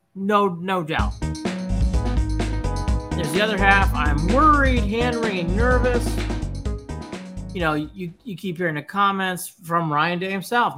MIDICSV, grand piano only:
0, 0, Header, 1, 2, 480
1, 0, Start_track
1, 0, Key_signature, 5, "minor"
1, 0, Tempo, 472441
1, 1002, Time_signature, 4, 2, 24, 8
1, 10350, End_track
2, 0, Start_track
2, 0, Title_t, "Grand piano"
2, 0, Program_c, 0, 0
2, 1967, Note_on_c, 0, 63, 74
2, 1967, Note_on_c, 0, 68, 74
2, 1967, Note_on_c, 0, 71, 90
2, 1968, Note_on_c, 0, 59, 79
2, 2102, Note_off_c, 0, 59, 0
2, 2102, Note_off_c, 0, 63, 0
2, 2102, Note_off_c, 0, 68, 0
2, 2102, Note_off_c, 0, 71, 0
2, 2683, Note_on_c, 0, 59, 85
2, 2683, Note_on_c, 0, 63, 76
2, 2683, Note_on_c, 0, 68, 76
2, 2683, Note_on_c, 0, 71, 94
2, 3134, Note_off_c, 0, 59, 0
2, 3134, Note_off_c, 0, 63, 0
2, 3134, Note_off_c, 0, 68, 0
2, 3134, Note_off_c, 0, 71, 0
2, 3162, Note_on_c, 0, 59, 72
2, 3162, Note_on_c, 0, 63, 66
2, 3162, Note_on_c, 0, 68, 65
2, 3163, Note_on_c, 0, 71, 83
2, 3380, Note_off_c, 0, 59, 0
2, 3381, Note_off_c, 0, 63, 0
2, 3381, Note_off_c, 0, 68, 0
2, 3381, Note_off_c, 0, 71, 0
2, 3644, Note_on_c, 0, 68, 97
2, 3645, Note_on_c, 0, 63, 90
2, 3645, Note_on_c, 0, 71, 108
2, 3646, Note_on_c, 0, 59, 96
2, 3862, Note_off_c, 0, 59, 0
2, 3862, Note_off_c, 0, 63, 0
2, 3862, Note_off_c, 0, 68, 0
2, 3862, Note_off_c, 0, 71, 0
2, 5802, Note_on_c, 0, 71, 91
2, 5803, Note_on_c, 0, 59, 84
2, 5804, Note_on_c, 0, 63, 75
2, 5804, Note_on_c, 0, 68, 72
2, 5939, Note_off_c, 0, 71, 0
2, 5940, Note_off_c, 0, 59, 0
2, 5940, Note_off_c, 0, 63, 0
2, 5940, Note_off_c, 0, 68, 0
2, 6998, Note_on_c, 0, 68, 66
2, 6999, Note_on_c, 0, 63, 68
2, 6999, Note_on_c, 0, 71, 79
2, 7000, Note_on_c, 0, 59, 75
2, 7219, Note_off_c, 0, 63, 0
2, 7219, Note_off_c, 0, 68, 0
2, 7219, Note_off_c, 0, 71, 0
2, 7220, Note_off_c, 0, 59, 0
2, 8321, Note_on_c, 0, 68, 77
2, 8321, Note_on_c, 0, 71, 90
2, 8322, Note_on_c, 0, 63, 74
2, 8324, Note_on_c, 0, 59, 82
2, 8458, Note_off_c, 0, 63, 0
2, 8458, Note_off_c, 0, 68, 0
2, 8458, Note_off_c, 0, 71, 0
2, 8459, Note_off_c, 0, 59, 0
2, 10350, End_track
0, 0, End_of_file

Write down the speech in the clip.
No, no doubt. There's the other half. I'm worried, hand wringing, nervous you know, you, you keep hearing the comments from Ryan Day himself.